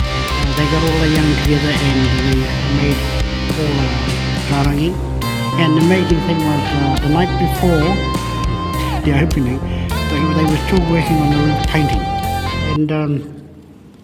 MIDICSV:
0, 0, Header, 1, 6, 480
1, 0, Start_track
1, 0, Tempo, 581959
1, 2, Time_signature, 4, 2, 24, 8
1, 10526, End_track
2, 0, Start_track
2, 0, Title_t, "Lead electric guitar"
2, 0, Program_c, 0, 29
2, 0, Note_on_c, 0, 74, 106
2, 246, Note_off_c, 0, 74, 0
2, 246, Note_on_c, 0, 72, 76
2, 687, Note_off_c, 0, 72, 0
2, 4304, Note_on_c, 0, 72, 82
2, 4772, Note_off_c, 0, 72, 0
2, 4776, Note_on_c, 0, 69, 78
2, 5485, Note_on_c, 0, 67, 69
2, 5528, Note_off_c, 0, 69, 0
2, 5722, Note_off_c, 0, 67, 0
2, 5732, Note_on_c, 0, 67, 72
2, 6276, Note_off_c, 0, 67, 0
2, 6276, Note_on_c, 0, 65, 72
2, 6448, Note_on_c, 0, 72, 81
2, 6487, Note_off_c, 0, 65, 0
2, 7392, Note_off_c, 0, 72, 0
2, 8177, Note_on_c, 0, 72, 89
2, 8618, Note_off_c, 0, 72, 0
2, 8621, Note_on_c, 0, 69, 79
2, 9165, Note_off_c, 0, 69, 0
2, 9165, Note_on_c, 0, 67, 79
2, 9334, Note_off_c, 0, 67, 0
2, 9334, Note_on_c, 0, 67, 78
2, 9550, Note_off_c, 0, 67, 0
2, 9560, Note_on_c, 0, 67, 77
2, 10281, Note_on_c, 0, 72, 77
2, 10327, Note_off_c, 0, 67, 0
2, 10526, Note_off_c, 0, 72, 0
2, 10526, End_track
3, 0, Start_track
3, 0, Title_t, "Clean electric guitar"
3, 0, Program_c, 1, 27
3, 1915, Note_on_c, 1, 48, 99
3, 1926, Note_on_c, 1, 55, 88
3, 1930, Note_on_c, 1, 60, 100
3, 1936, Note_on_c, 1, 63, 103
3, 1942, Note_on_c, 1, 67, 91
3, 2147, Note_off_c, 1, 55, 0
3, 2155, Note_off_c, 1, 60, 0
3, 2157, Note_on_c, 1, 55, 69
3, 2160, Note_off_c, 1, 63, 0
3, 2165, Note_on_c, 1, 60, 69
3, 2170, Note_off_c, 1, 67, 0
3, 2170, Note_on_c, 1, 63, 72
3, 2180, Note_on_c, 1, 67, 69
3, 2260, Note_off_c, 1, 67, 0
3, 2270, Note_on_c, 1, 67, 72
3, 2274, Note_off_c, 1, 63, 0
3, 2284, Note_on_c, 1, 63, 65
3, 2285, Note_off_c, 1, 60, 0
3, 2295, Note_on_c, 1, 60, 54
3, 2381, Note_off_c, 1, 48, 0
3, 2391, Note_off_c, 1, 55, 0
3, 2391, Note_on_c, 1, 48, 93
3, 2397, Note_off_c, 1, 60, 0
3, 2401, Note_off_c, 1, 63, 0
3, 2401, Note_on_c, 1, 55, 82
3, 2403, Note_off_c, 1, 67, 0
3, 2407, Note_on_c, 1, 60, 102
3, 2410, Note_on_c, 1, 63, 89
3, 2413, Note_on_c, 1, 67, 97
3, 2620, Note_off_c, 1, 55, 0
3, 2626, Note_off_c, 1, 60, 0
3, 2630, Note_on_c, 1, 55, 75
3, 2635, Note_off_c, 1, 63, 0
3, 2636, Note_on_c, 1, 60, 73
3, 2640, Note_off_c, 1, 67, 0
3, 2645, Note_on_c, 1, 63, 71
3, 2650, Note_on_c, 1, 67, 78
3, 2870, Note_off_c, 1, 48, 0
3, 2983, Note_off_c, 1, 67, 0
3, 2993, Note_on_c, 1, 67, 55
3, 2997, Note_off_c, 1, 63, 0
3, 3007, Note_off_c, 1, 60, 0
3, 3007, Note_on_c, 1, 63, 56
3, 3016, Note_on_c, 1, 60, 48
3, 3107, Note_off_c, 1, 55, 0
3, 3115, Note_off_c, 1, 60, 0
3, 3117, Note_on_c, 1, 55, 60
3, 3123, Note_off_c, 1, 63, 0
3, 3125, Note_on_c, 1, 60, 73
3, 3128, Note_off_c, 1, 67, 0
3, 3133, Note_on_c, 1, 63, 81
3, 3138, Note_on_c, 1, 67, 73
3, 3231, Note_off_c, 1, 67, 0
3, 3241, Note_off_c, 1, 63, 0
3, 3241, Note_on_c, 1, 67, 72
3, 3251, Note_on_c, 1, 63, 61
3, 3253, Note_off_c, 1, 60, 0
3, 3263, Note_on_c, 1, 60, 57
3, 3348, Note_off_c, 1, 55, 0
3, 3349, Note_on_c, 1, 48, 80
3, 3351, Note_off_c, 1, 60, 0
3, 3355, Note_off_c, 1, 63, 0
3, 3358, Note_off_c, 1, 67, 0
3, 3358, Note_on_c, 1, 55, 76
3, 3361, Note_on_c, 1, 60, 85
3, 3365, Note_on_c, 1, 63, 74
3, 3368, Note_on_c, 1, 67, 82
3, 3581, Note_off_c, 1, 55, 0
3, 3588, Note_off_c, 1, 60, 0
3, 3590, Note_on_c, 1, 55, 64
3, 3597, Note_off_c, 1, 63, 0
3, 3598, Note_on_c, 1, 60, 62
3, 3602, Note_off_c, 1, 67, 0
3, 3607, Note_on_c, 1, 63, 73
3, 3611, Note_on_c, 1, 67, 70
3, 3704, Note_off_c, 1, 67, 0
3, 3714, Note_off_c, 1, 63, 0
3, 3714, Note_on_c, 1, 67, 57
3, 3722, Note_off_c, 1, 60, 0
3, 3724, Note_on_c, 1, 63, 54
3, 3732, Note_on_c, 1, 60, 51
3, 3816, Note_off_c, 1, 48, 0
3, 3816, Note_off_c, 1, 55, 0
3, 3818, Note_off_c, 1, 67, 0
3, 3823, Note_off_c, 1, 63, 0
3, 3827, Note_off_c, 1, 60, 0
3, 3844, Note_on_c, 1, 48, 64
3, 4331, Note_on_c, 1, 55, 58
3, 4557, Note_on_c, 1, 51, 62
3, 4808, Note_on_c, 1, 63, 69
3, 5040, Note_off_c, 1, 48, 0
3, 5043, Note_off_c, 1, 55, 0
3, 5046, Note_on_c, 1, 55, 54
3, 5277, Note_off_c, 1, 63, 0
3, 5287, Note_on_c, 1, 63, 55
3, 5519, Note_off_c, 1, 51, 0
3, 5529, Note_on_c, 1, 51, 58
3, 5762, Note_on_c, 1, 48, 68
3, 6246, Note_off_c, 1, 55, 0
3, 6249, Note_on_c, 1, 55, 65
3, 6477, Note_off_c, 1, 51, 0
3, 6483, Note_off_c, 1, 63, 0
3, 6487, Note_on_c, 1, 51, 60
3, 6720, Note_on_c, 1, 63, 64
3, 6961, Note_off_c, 1, 55, 0
3, 6962, Note_off_c, 1, 48, 0
3, 6964, Note_on_c, 1, 55, 53
3, 7193, Note_off_c, 1, 63, 0
3, 7203, Note_on_c, 1, 63, 59
3, 7437, Note_off_c, 1, 51, 0
3, 7447, Note_on_c, 1, 51, 62
3, 7682, Note_off_c, 1, 63, 0
3, 7683, Note_off_c, 1, 51, 0
3, 7687, Note_on_c, 1, 53, 67
3, 7711, Note_off_c, 1, 55, 0
3, 8170, Note_on_c, 1, 57, 65
3, 8394, Note_off_c, 1, 53, 0
3, 8404, Note_on_c, 1, 53, 60
3, 8649, Note_on_c, 1, 60, 63
3, 8870, Note_off_c, 1, 57, 0
3, 8880, Note_on_c, 1, 57, 53
3, 9115, Note_off_c, 1, 60, 0
3, 9119, Note_on_c, 1, 60, 58
3, 9342, Note_off_c, 1, 53, 0
3, 9352, Note_on_c, 1, 53, 61
3, 9595, Note_off_c, 1, 53, 0
3, 9604, Note_on_c, 1, 53, 63
3, 10077, Note_off_c, 1, 57, 0
3, 10087, Note_on_c, 1, 57, 60
3, 10314, Note_off_c, 1, 53, 0
3, 10324, Note_on_c, 1, 53, 64
3, 10526, Note_off_c, 1, 53, 0
3, 10526, Note_off_c, 1, 57, 0
3, 10526, Note_off_c, 1, 60, 0
3, 10526, End_track
4, 0, Start_track
4, 0, Title_t, "Distorted electric guitar"
4, 0, Program_c, 2, 30
4, 0, Note_on_c, 2, 48, 116
4, 0, Note_on_c, 2, 55, 121
4, 1, Note_on_c, 2, 60, 123
4, 226, Note_off_c, 2, 48, 0
4, 234, Note_off_c, 2, 55, 0
4, 236, Note_on_c, 2, 48, 88
4, 238, Note_off_c, 2, 60, 0
4, 244, Note_on_c, 2, 55, 88
4, 248, Note_on_c, 2, 60, 112
4, 469, Note_off_c, 2, 48, 0
4, 475, Note_off_c, 2, 55, 0
4, 477, Note_off_c, 2, 60, 0
4, 479, Note_on_c, 2, 48, 76
4, 485, Note_on_c, 2, 55, 81
4, 487, Note_on_c, 2, 60, 84
4, 711, Note_off_c, 2, 48, 0
4, 717, Note_off_c, 2, 55, 0
4, 721, Note_on_c, 2, 48, 80
4, 725, Note_off_c, 2, 60, 0
4, 727, Note_on_c, 2, 55, 94
4, 734, Note_on_c, 2, 60, 78
4, 946, Note_off_c, 2, 48, 0
4, 956, Note_on_c, 2, 48, 95
4, 959, Note_off_c, 2, 55, 0
4, 966, Note_off_c, 2, 60, 0
4, 968, Note_on_c, 2, 55, 100
4, 976, Note_on_c, 2, 60, 104
4, 1186, Note_off_c, 2, 48, 0
4, 1191, Note_off_c, 2, 60, 0
4, 1194, Note_off_c, 2, 55, 0
4, 1196, Note_on_c, 2, 48, 91
4, 1201, Note_on_c, 2, 60, 103
4, 1204, Note_on_c, 2, 55, 84
4, 1428, Note_off_c, 2, 48, 0
4, 1437, Note_off_c, 2, 55, 0
4, 1438, Note_on_c, 2, 48, 91
4, 1442, Note_off_c, 2, 60, 0
4, 1447, Note_on_c, 2, 55, 80
4, 1452, Note_on_c, 2, 60, 73
4, 1665, Note_off_c, 2, 48, 0
4, 1670, Note_off_c, 2, 55, 0
4, 1673, Note_off_c, 2, 60, 0
4, 1675, Note_on_c, 2, 48, 87
4, 1680, Note_on_c, 2, 55, 104
4, 1683, Note_on_c, 2, 60, 99
4, 1899, Note_off_c, 2, 48, 0
4, 1901, Note_off_c, 2, 55, 0
4, 1903, Note_off_c, 2, 60, 0
4, 1911, Note_on_c, 2, 48, 94
4, 1924, Note_on_c, 2, 55, 95
4, 1935, Note_on_c, 2, 60, 97
4, 3095, Note_off_c, 2, 48, 0
4, 3102, Note_off_c, 2, 55, 0
4, 3105, Note_off_c, 2, 60, 0
4, 3115, Note_on_c, 2, 60, 72
4, 3130, Note_on_c, 2, 55, 66
4, 3140, Note_on_c, 2, 48, 58
4, 3338, Note_off_c, 2, 60, 0
4, 3344, Note_off_c, 2, 48, 0
4, 3346, Note_off_c, 2, 55, 0
4, 3354, Note_on_c, 2, 48, 58
4, 3371, Note_on_c, 2, 55, 67
4, 3390, Note_on_c, 2, 60, 65
4, 3818, Note_off_c, 2, 48, 0
4, 3827, Note_off_c, 2, 55, 0
4, 3836, Note_off_c, 2, 60, 0
4, 10526, End_track
5, 0, Start_track
5, 0, Title_t, "Picked electric bass"
5, 0, Program_c, 3, 34
5, 0, Note_on_c, 3, 36, 101
5, 176, Note_off_c, 3, 36, 0
5, 248, Note_on_c, 3, 36, 98
5, 422, Note_off_c, 3, 36, 0
5, 484, Note_on_c, 3, 36, 92
5, 659, Note_off_c, 3, 36, 0
5, 716, Note_on_c, 3, 36, 91
5, 893, Note_off_c, 3, 36, 0
5, 958, Note_on_c, 3, 36, 91
5, 1135, Note_off_c, 3, 36, 0
5, 1196, Note_on_c, 3, 39, 99
5, 1372, Note_off_c, 3, 39, 0
5, 1433, Note_on_c, 3, 36, 86
5, 1787, Note_off_c, 3, 36, 0
5, 1920, Note_on_c, 3, 36, 82
5, 2140, Note_off_c, 3, 36, 0
5, 2167, Note_on_c, 3, 36, 84
5, 2383, Note_off_c, 3, 36, 0
5, 2406, Note_on_c, 3, 36, 88
5, 2623, Note_off_c, 3, 36, 0
5, 2644, Note_on_c, 3, 36, 75
5, 2861, Note_off_c, 3, 36, 0
5, 2879, Note_on_c, 3, 36, 76
5, 3099, Note_off_c, 3, 36, 0
5, 3117, Note_on_c, 3, 36, 82
5, 3338, Note_off_c, 3, 36, 0
5, 3361, Note_on_c, 3, 36, 78
5, 3580, Note_off_c, 3, 36, 0
5, 3596, Note_on_c, 3, 36, 78
5, 3817, Note_off_c, 3, 36, 0
5, 3833, Note_on_c, 3, 36, 82
5, 4034, Note_off_c, 3, 36, 0
5, 4074, Note_on_c, 3, 36, 72
5, 4275, Note_off_c, 3, 36, 0
5, 4312, Note_on_c, 3, 46, 77
5, 4513, Note_off_c, 3, 46, 0
5, 4557, Note_on_c, 3, 48, 65
5, 4757, Note_off_c, 3, 48, 0
5, 4799, Note_on_c, 3, 43, 63
5, 4998, Note_off_c, 3, 43, 0
5, 5038, Note_on_c, 3, 43, 79
5, 5238, Note_off_c, 3, 43, 0
5, 5289, Note_on_c, 3, 43, 75
5, 5485, Note_off_c, 3, 43, 0
5, 5526, Note_on_c, 3, 39, 77
5, 5723, Note_off_c, 3, 39, 0
5, 5756, Note_on_c, 3, 36, 79
5, 5958, Note_off_c, 3, 36, 0
5, 6008, Note_on_c, 3, 36, 69
5, 6205, Note_off_c, 3, 36, 0
5, 6249, Note_on_c, 3, 36, 67
5, 6446, Note_off_c, 3, 36, 0
5, 6486, Note_on_c, 3, 36, 64
5, 6684, Note_off_c, 3, 36, 0
5, 6718, Note_on_c, 3, 34, 72
5, 6920, Note_off_c, 3, 34, 0
5, 6965, Note_on_c, 3, 41, 82
5, 7164, Note_off_c, 3, 41, 0
5, 7203, Note_on_c, 3, 36, 80
5, 7404, Note_off_c, 3, 36, 0
5, 7453, Note_on_c, 3, 39, 80
5, 7650, Note_off_c, 3, 39, 0
5, 7681, Note_on_c, 3, 29, 83
5, 7883, Note_off_c, 3, 29, 0
5, 7925, Note_on_c, 3, 29, 70
5, 8125, Note_off_c, 3, 29, 0
5, 8169, Note_on_c, 3, 39, 82
5, 8368, Note_off_c, 3, 39, 0
5, 8404, Note_on_c, 3, 41, 73
5, 8605, Note_off_c, 3, 41, 0
5, 8644, Note_on_c, 3, 36, 75
5, 8846, Note_off_c, 3, 36, 0
5, 8885, Note_on_c, 3, 36, 83
5, 9086, Note_off_c, 3, 36, 0
5, 9127, Note_on_c, 3, 36, 67
5, 9328, Note_off_c, 3, 36, 0
5, 9367, Note_on_c, 3, 33, 69
5, 9568, Note_off_c, 3, 33, 0
5, 9605, Note_on_c, 3, 29, 81
5, 9807, Note_off_c, 3, 29, 0
5, 9844, Note_on_c, 3, 29, 70
5, 10047, Note_off_c, 3, 29, 0
5, 10085, Note_on_c, 3, 29, 72
5, 10288, Note_off_c, 3, 29, 0
5, 10328, Note_on_c, 3, 29, 77
5, 10526, Note_off_c, 3, 29, 0
5, 10526, End_track
6, 0, Start_track
6, 0, Title_t, "Drums"
6, 0, Note_on_c, 9, 36, 118
6, 79, Note_off_c, 9, 36, 0
6, 232, Note_on_c, 9, 51, 80
6, 314, Note_off_c, 9, 51, 0
6, 355, Note_on_c, 9, 36, 101
6, 438, Note_off_c, 9, 36, 0
6, 471, Note_on_c, 9, 51, 125
6, 554, Note_off_c, 9, 51, 0
6, 720, Note_on_c, 9, 51, 83
6, 802, Note_off_c, 9, 51, 0
6, 951, Note_on_c, 9, 51, 110
6, 958, Note_on_c, 9, 38, 108
6, 1033, Note_off_c, 9, 51, 0
6, 1040, Note_off_c, 9, 38, 0
6, 1195, Note_on_c, 9, 36, 86
6, 1196, Note_on_c, 9, 51, 83
6, 1278, Note_off_c, 9, 36, 0
6, 1279, Note_off_c, 9, 51, 0
6, 1446, Note_on_c, 9, 38, 69
6, 1528, Note_off_c, 9, 38, 0
6, 1567, Note_on_c, 9, 48, 77
6, 1650, Note_off_c, 9, 48, 0
6, 1687, Note_on_c, 9, 45, 94
6, 1769, Note_off_c, 9, 45, 0
6, 1802, Note_on_c, 9, 43, 101
6, 1885, Note_off_c, 9, 43, 0
6, 1916, Note_on_c, 9, 46, 46
6, 1919, Note_on_c, 9, 36, 105
6, 1998, Note_off_c, 9, 46, 0
6, 2001, Note_off_c, 9, 36, 0
6, 2404, Note_on_c, 9, 46, 47
6, 2486, Note_off_c, 9, 46, 0
6, 2641, Note_on_c, 9, 36, 80
6, 2723, Note_off_c, 9, 36, 0
6, 2881, Note_on_c, 9, 46, 42
6, 2887, Note_on_c, 9, 38, 90
6, 2963, Note_off_c, 9, 46, 0
6, 2970, Note_off_c, 9, 38, 0
6, 3362, Note_on_c, 9, 38, 52
6, 3444, Note_off_c, 9, 38, 0
6, 3603, Note_on_c, 9, 38, 77
6, 3685, Note_off_c, 9, 38, 0
6, 3718, Note_on_c, 9, 38, 68
6, 3801, Note_off_c, 9, 38, 0
6, 3829, Note_on_c, 9, 46, 47
6, 3832, Note_on_c, 9, 36, 87
6, 3911, Note_off_c, 9, 46, 0
6, 3914, Note_off_c, 9, 36, 0
6, 4304, Note_on_c, 9, 46, 47
6, 4386, Note_off_c, 9, 46, 0
6, 4788, Note_on_c, 9, 46, 37
6, 4795, Note_on_c, 9, 38, 81
6, 4871, Note_off_c, 9, 46, 0
6, 4877, Note_off_c, 9, 38, 0
6, 5032, Note_on_c, 9, 36, 69
6, 5115, Note_off_c, 9, 36, 0
6, 5275, Note_on_c, 9, 46, 37
6, 5357, Note_off_c, 9, 46, 0
6, 5747, Note_on_c, 9, 46, 39
6, 5753, Note_on_c, 9, 36, 92
6, 5830, Note_off_c, 9, 46, 0
6, 5835, Note_off_c, 9, 36, 0
6, 6229, Note_on_c, 9, 46, 43
6, 6312, Note_off_c, 9, 46, 0
6, 6715, Note_on_c, 9, 46, 42
6, 6721, Note_on_c, 9, 38, 86
6, 6797, Note_off_c, 9, 46, 0
6, 6804, Note_off_c, 9, 38, 0
6, 6960, Note_on_c, 9, 36, 75
6, 7042, Note_off_c, 9, 36, 0
6, 7205, Note_on_c, 9, 46, 45
6, 7287, Note_off_c, 9, 46, 0
6, 7676, Note_on_c, 9, 46, 44
6, 7681, Note_on_c, 9, 36, 98
6, 7759, Note_off_c, 9, 46, 0
6, 7763, Note_off_c, 9, 36, 0
6, 8161, Note_on_c, 9, 46, 44
6, 8243, Note_off_c, 9, 46, 0
6, 8643, Note_on_c, 9, 46, 42
6, 8649, Note_on_c, 9, 38, 97
6, 8725, Note_off_c, 9, 46, 0
6, 8732, Note_off_c, 9, 38, 0
6, 8883, Note_on_c, 9, 36, 69
6, 8966, Note_off_c, 9, 36, 0
6, 9127, Note_on_c, 9, 46, 44
6, 9209, Note_off_c, 9, 46, 0
6, 9602, Note_on_c, 9, 36, 90
6, 9602, Note_on_c, 9, 46, 39
6, 9684, Note_off_c, 9, 36, 0
6, 9685, Note_off_c, 9, 46, 0
6, 9842, Note_on_c, 9, 36, 66
6, 9924, Note_off_c, 9, 36, 0
6, 10090, Note_on_c, 9, 46, 46
6, 10173, Note_off_c, 9, 46, 0
6, 10526, End_track
0, 0, End_of_file